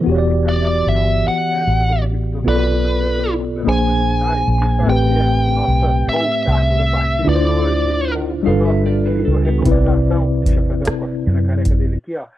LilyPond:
<<
  \new Staff \with { instrumentName = "Lead electric guitar" } { \time 6/8 \key e \minor \tempo 4. = 50 r8 d''8 e''8 fis''4 r8 | b'4 r8 gis''4. | g''4. e''4. | d''4 r2 |
r2. | }
  \new Staff \with { instrumentName = "Clean electric guitar" } { \time 6/8 \key e \minor r2. | r2. | r2. | r4. <a' f''>16 <g' e''>16 <f' d''>16 <d' b'>16 a'16 <b g'>16~ |
<b g'>16 r2 r8. | }
  \new Staff \with { instrumentName = "Tine electric piano" } { \time 6/8 \key e \minor <e b fis' g' cis'' d''>2. | <b, b f' a' d''>4. <ais, ais d' gis' bis'>4. | <a, a c' g' b'>2. | <d d' e' f' b' c''>4. <g d' f' a' b'>4. |
<c c' e' b' d''>2. | }
  \new Staff \with { instrumentName = "Fingered electric bass" } { \clef bass \time 6/8 \key e \minor e,,4 g,,8 r8 a,,4 | b,,4. ais,,4 ais,,8 | a,,4 b,,8 r8 c,4 | d,4. g,,4 cis,8 |
c,4 e,8 r8 fis,4 | }
  \new DrumStaff \with { instrumentName = "Drums" } \drummode { \time 6/8 r4. r4. | r4. r4. | r4. r4. | r4. r4. |
<hh bd>4 <hh bd>8 <hh ss>4 <hh bd>8 | }
>>